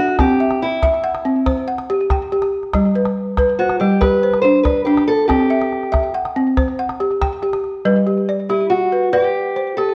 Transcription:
0.00 0.19 D4 medium
0.00 0.17 F#4 medium
0.00 0.19 D5 medium
0.08 calabash click soft
0.19 0.61 C4 medium
0.19 0.59 G4 medium
0.19 calabash thump medium
0.19 calabash click medium
0.40 0.82 E5 medium
0.51 calabash click soft
0.62 0.82 E4 medium
0.83 1.64 E4 medium
0.83 1.25 E5 medium
0.83 calabash thump medium
0.83 calabash click medium
0.93 calabash click soft
1.04 1.67 F#5 medium
1.15 calabash click soft
1.25 1.68 C4 medium
1.46 2.10 C5 medium
1.46 calabash thump medium
1.46 calabash click medium
1.68 2.32 F#5 medium
1.78 calabash click soft
1.90 2.31 G4 medium
2.10 2.74 G5 medium
2.10 calabash thump medium
2.10 calabash click medium
2.32 2.74 G4 medium
2.42 calabash click soft
2.63 calabash click soft
2.74 3.17 G3 medium
2.74 calabash thump medium
2.74 calabash click medium
2.96 3.37 B4 medium
3.06 calabash click soft
3.37 3.81 B4 medium
3.37 calabash thump medium
3.37 calabash click medium
3.48 calabash click soft
3.59 3.79 F#4 medium
3.59 4.22 C5 medium
3.70 calabash click soft
3.80 4.23 G3 medium
3.80 4.02 G4 medium
4.01 4.66 G4 medium
4.01 4.41 B4 medium
4.01 calabash thump medium
4.01 calabash click medium
4.23 4.87 C5 medium
4.34 calabash click soft
4.42 4.85 D4 medium
4.42 4.63 C5 medium
4.63 4.84 B4 medium
4.63 5.29 D5 medium
4.63 calabash thump medium
4.63 calabash click medium
4.85 5.29 D4 medium
4.85 5.07 G4 medium
4.97 calabash click medium
5.07 5.27 A4 loud
5.19 calabash click soft
5.28 5.72 C4 medium
5.28 6.10 G4 medium
5.28 calabash thump medium
5.28 calabash click medium
5.40 calabash click soft
5.50 5.91 E5 medium
5.62 calabash click soft
5.72 calabash click soft
5.83 calabash click soft
5.92 6.35 E5 medium
5.92 calabash thump medium
5.92 calabash click medium
6.14 6.78 F#5 medium
6.25 calabash click soft
6.36 6.79 C4 medium
6.57 7.21 C5 medium
6.57 calabash thump medium
6.57 calabash click medium
6.68 calabash click soft
6.79 7.43 F#5 medium
6.89 calabash click soft
7.00 7.42 G4 medium
7.11 calabash click soft
7.22 7.85 G5 medium
7.22 calabash thump medium
7.22 calabash click medium
7.42 7.85 G4 medium
7.42 calabash click soft
7.53 calabash click soft
7.64 calabash click soft
7.85 8.28 G3 medium
7.85 8.49 B4 medium
8.07 8.49 G4 medium
8.29 8.92 D5 medium
8.49 8.69 E4 medium
8.49 8.92 G4 medium
8.70 9.12 F#4 medium
8.92 9.12 B4 medium
9.13 9.77 G4 medium
9.13 9.56 B4 medium
9.13 9.77 D5 medium
9.56 9.94 C5 medium
9.77 9.94 G4 medium
9.77 9.94 A4 medium

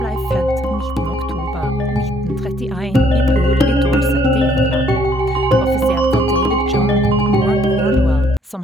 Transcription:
0.00 1.61 C2 medium
0.00 0.31 C3 soft
0.00 0.31 G4 soft
0.07 0.15 G5 soft
0.14 0.23 C6 soft
0.14 kendang slap soft
0.24 0.32 G#5 soft
0.30 1.62 C4 soft
0.30 2.25 C5 medium
0.30 0.97 C5 soft
0.30 0.39 C6 soft
0.30 kendang low soft
0.41 0.48 G#5 soft
0.48 0.56 G5 soft
0.57 0.65 G#5 soft
0.64 0.72 C6 soft
0.64 kendang high soft
0.74 0.81 C#6 soft
0.80 0.89 C6 soft
0.80 kendang slap soft
0.90 0.98 C#6 soft
0.97 1.05 C#4 soft
0.97 1.62 G#4 soft
0.97 1.05 G#5 soft
0.97 kendang high soft
0.97 kendang low soft
1.06 1.14 C6 soft
1.14 1.22 G#5 soft
1.22 1.30 C#6 soft
1.29 1.39 C6 soft
1.29 kendang high soft
1.38 1.46 G5 soft
1.46 1.55 G#5 soft
1.46 kendang slap soft
1.56 1.63 G5 soft
1.63 3.56 C3 medium
1.63 2.95 G#3 soft
1.63 2.29 G#4 soft
1.63 1.71 G#5 soft
1.72 1.80 G5 soft
1.79 1.88 D#5 soft
1.79 kendang slap soft
1.89 1.96 G5 soft
1.96 2.04 G#5 soft
1.96 kendang low soft
2.29 2.37 C#4 soft
2.29 2.95 G4 soft
2.94 4.23 C3 medium
2.94 4.84 C4 medium
2.94 3.60 C4 medium
2.94 3.03 C5 medium
2.94 kendang high medium
2.94 kendang low medium
2.99 6.72 C2 medium
3.03 3.11 C#5 medium
3.11 3.19 D#5 medium
3.20 3.28 C#5 medium
3.28 3.36 C5 medium
3.28 kendang high soft
3.36 3.44 G#4 medium
3.44 3.52 C5 medium
3.44 kendang slap soft
3.53 3.61 G#4 medium
3.60 3.68 C#4 soft
3.60 4.25 C#4 medium
3.60 3.68 C#5 medium
3.60 kendang high medium
3.60 kendang low medium
3.69 3.77 C5 medium
3.77 3.85 C#5 medium
3.85 3.93 G#4 medium
3.93 4.01 C5 medium
3.93 kendang high medium
4.02 4.09 C#5 soft
4.09 4.17 C5 medium
4.09 kendang slap soft
4.17 4.25 C#5 medium
4.24 5.50 C3 medium
4.24 4.88 C4 medium
4.24 4.33 C5 medium
4.33 4.41 C#5 medium
4.41 4.49 D#5 medium
4.41 kendang slap soft
4.49 4.57 C#5 medium
4.57 4.65 C5 medium
4.57 kendang low medium
4.65 4.73 C#5 medium
4.73 4.81 D#5 medium
4.73 kendang slap soft
4.81 4.88 C#5 medium
4.88 4.96 C#4 soft
4.88 5.51 G4 medium
4.88 4.96 G5 medium
4.88 kendang low medium
4.96 5.04 G#5 medium
5.05 5.12 G5 medium
5.12 5.20 C6 medium
5.20 5.27 G#5 medium
5.28 5.36 G5 medium
5.35 5.43 C6 medium
5.35 kendang slap soft
5.43 5.51 G#5 medium
5.51 6.73 C4 medium
5.51 7.30 C5 medium
5.51 6.13 C5 medium
5.51 5.59 C6 medium
5.51 kendang high medium
5.51 kendang low medium
5.59 5.66 G#5 medium
5.67 5.74 G5 medium
5.67 kendang slap soft
5.75 5.82 G#5 medium
5.82 5.90 C6 medium
5.82 kendang high medium
5.89 5.97 C#6 medium
5.97 6.05 C6 medium
5.97 kendang slap soft
6.04 6.12 C#6 medium
6.12 6.20 C#4 soft
6.12 6.73 G#4 medium
6.12 6.20 G#5 medium
6.12 kendang high medium
6.12 kendang low medium
6.20 6.28 C6 medium
6.28 6.36 G#5 medium
6.28 kendang slap soft
6.36 6.43 C#6 medium
6.43 6.50 C6 medium
6.43 kendang high medium
6.50 6.58 G5 medium
6.58 6.66 G#5 medium
6.58 kendang slap soft
6.66 6.74 G5 medium
6.73 8.37 C3 medium
6.73 7.93 G#3 medium
6.73 7.34 G#4 medium
6.73 6.81 G#5 medium
6.81 6.89 G5 medium
6.89 6.96 D#5 medium
6.89 kendang slap soft
6.96 7.04 G5 medium
7.04 7.11 G#5 medium
7.04 kendang low medium
7.12 7.19 C6 medium
7.19 7.26 G#5 medium
7.19 kendang slap soft
7.26 7.34 C6 medium
7.33 7.41 C#4 soft
7.33 7.93 G4 medium
7.33 7.41 G5 medium
7.33 kendang low medium
7.42 7.49 D#5 medium
7.49 7.56 G5 medium
7.49 kendang slap soft
7.56 7.63 C#5 soft
7.64 7.71 D#5 medium
7.64 kendang high soft
7.71 7.78 C#5 medium
7.78 7.86 C5 medium
7.78 kendang slap soft
7.86 7.93 C#5 medium
7.92 8.37 C3 soft
7.92 8.37 C4 soft
7.92 8.37 C4 medium
7.92 8.00 C5 soft
7.92 kendang low soft
7.97 8.37 C2 loud
7.97 8.08 C#5 soft
8.08 8.15 C5 soft
8.08 kendang slap soft
8.15 8.22 C#5 soft
8.23 8.30 C5 soft
8.23 kendang high soft
8.30 8.37 D#5 soft

